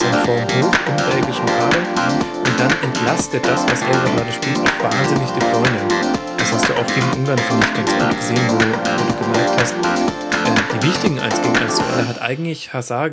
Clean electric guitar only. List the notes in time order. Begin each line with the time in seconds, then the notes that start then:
0.00 F3 A#3 D4 G4
0.12 A#3 D4 G4
0.24 F3 A#3 D4 G4
0.73 F3 A#3 D4 G4
0.97 F3 A#3 D4 G4
1.10 A#3 D4 G4
1.35 A#3 D4 G4
1.47 F3 A#3 D4 G4
1.59 A#3 D4 G4
1.71 F3 A#3 D4 G4
1.96 F3 A#3 D4 G4
2.09 A#3 D4 G4
2.21 F3 C4 D4 A4
2.70 F3 C4 D4 A4
2.94 F3 C4 D4 A4
3.07 C4 D4 A4
3.31 C4 D4 A4
3.43 F3 C4 D4 A4
3.68 F3 C4 D4 A4
3.92 F3 C4 D4 A4
4.05 C4 D4 A4
4.17 F3 A#3 D4 G4
4.66 F3 A#3 D4 G4
4.91 F3 A#3 D4 G4
5.04 A#3 D4 G4
5.28 A#3 D4 G4
5.40 F3 A#3 D4 G4
5.53 A#3 D4 G4
5.65 F3 A#3 D4 G4
5.89 F3 A#3 D4 G4
6.02 A#3 D4 G4
6.14 A3 C4 F4
6.63 A3 C4 F4
6.87 A3 C4 F4
7.00 C4 F4
7.25 C4 F4
7.37 A3 C4 F4
7.49 C4 F4
7.61 A3 C4 F4
7.86 F3 A#3 D4 G4
7.99 A#3 D4 G4
8.11 F3 A#3 D4 G4
8.60 F3 A#3 D4 G4
8.84 F3 A#3 D4 G4
8.97 A#3 D4 G4
9.22 A#3 D4 G4
9.34 F3 A#3 D4 G4
9.59 A#3 D4 G4
9.83 F3 A#3 D4 G4
9.95 A#3 D4 G4
10.07 F3 C4 D4 A4
10.56 F3 C4 D4 A4
10.81 F3 C4 D4 A4
10.94 C4 D4 A4
11.19 C4 D4 A4
11.30 F3 C4 D4 A4
11.43 C4 D4 A4
11.55 F3 C4 D4 A4
11.79 F3 C4 D4 A4